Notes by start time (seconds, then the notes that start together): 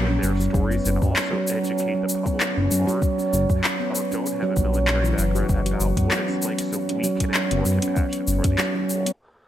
Already playing: A#1
0.09 C#4
0.23 F#1, shaker
0.40 F#3, shaker
0.54 F#1, kick, shaker
0.71 B3, shaker
0.85 F#1, shaker
1.02 F#2 C#4, kick, shaker
1.16 clap, shaker
1.33 F#3
1.47 shaker
1.64 C#4, shaker
1.78 shaker
1.95 F#3
2.09 shaker
2.26 B3, kick, shaker
2.40 clap, shaker
2.56 F#1 C#4
2.71 F#2, shaker
2.87 F#3, shaker
3.02 kick, shaker
3.18 C#4, shaker
3.33 F#1, shaker
3.49 F#2 F#3, kick, shaker
3.64 clap, shaker
3.80 B3
3.95 shaker
4.12 C#4, shaker
4.26 shaker
4.42 F#3
4.57 A#1, kick, shaker
4.73 C#4, shaker
4.88 clap, shaker
5.04 E3, shaker
5.18 F#1, shaker
5.35 F#4, shaker
5.49 F#1 F#3, kick, shaker
5.66 F#3, closed hi-hat, shaker
5.80 F#1, shaker
5.97 F#2 B3, kick, closed hi-hat, shaker
6.11 clap, shaker
6.28 C#4
6.42 shaker
6.59 closed hi-hat, shaker
6.73 shaker
6.89 C#4, closed hi-hat
7.04 F#3, shaker
7.20 F#3, kick, closed hi-hat, shaker
7.34 clap, shaker
7.51 F#1 B3, closed hi-hat
7.65 F#2, shaker
7.82 C#4, closed hi-hat, shaker
7.96 kick, shaker
8.13 closed hi-hat, shaker
8.27 F#1, shaker
8.44 F#2 C#4, kick, closed hi-hat, shaker
8.58 F#3, clap, shaker
8.75 F#3
8.90 shaker
9.06 B3, closed hi-hat, shaker